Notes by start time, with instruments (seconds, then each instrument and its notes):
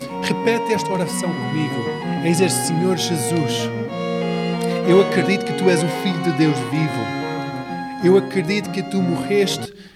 Already playing: viola B3, violin C#6
0.11 cello F#3, viola C#4, violin A#4 A#5
0.43 cello C#3
0.75 cello D#3
0.91 cello F3
1.06 cello F#3, viola B3, violin F#4 B5
1.38 cello B2, viola G#3
1.70 cello C#3, viola A#3
1.86 cello D#3
2.01 cello F3, viola B3, violin G#4 G#5
2.17 cello C#3
2.33 cello B2, viola C#4
2.64 cello C#3, viola B3
2.80 cello B2
2.96 cello A#2, viola A#3, violin A#4 F#5
3.12 viola G#3
3.27 viola A#3, violin F5
3.43 viola B3
3.59 viola A#3, violin D#5
3.75 viola G#3
3.90 cello F3, viola A#3, violin C#5 F5
4.22 violin G#4
4.54 violin A#4
4.70 violin C5
4.84 cello D#3, violin C#5 F#5
5.16 cello C3, violin F#4
5.47 cello C#3, violin G#4
5.63 violin A#4
5.79 cello D#3, viola C4, violin C5
5.94 violin G#4
6.10 cello F3, violin F#4
6.42 cello D#3, violin G#4
6.58 violin F#4
6.73 cello C#3, viola C#4, violin F4 G#5
6.89 cello C3
7.05 cello C#3
7.21 cello D#3
7.37 cello C#3
7.53 cello C3
7.69 cello F3, viola C4, violin G#5
8.01 cello C3, viola F4
8.33 cello C#3, viola D#4
8.48 cello D#3
8.64 cello F3, viola C#4, violin F5
8.96 cello C3
9.27 cello C#3
9.43 cello D#3
9.59 cello A#2, viola F#4, violin F#5